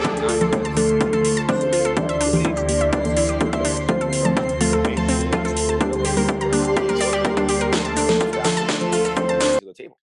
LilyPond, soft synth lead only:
\new Staff \with { instrumentName = "Soft synth lead" } { \time 4/4 \key d \minor \tempo 4 = 125 a'4. a'4. c''4 | d''1 | c''4. a'4. a'4 | g'1 |
a'4. a'4. c''4 | }